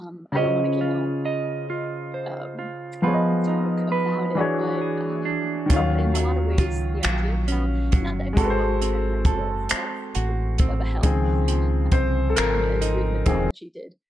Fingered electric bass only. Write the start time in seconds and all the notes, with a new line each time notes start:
5.71 D#2
6.59 C#2
7.05 A#1
7.94 G1
8.38 G#1
9.26 F#1
9.72 muted fingered electric bass stroke
10.16 A1
11.04 C#2
11.93 C2
12.39 G#1
13.27 E1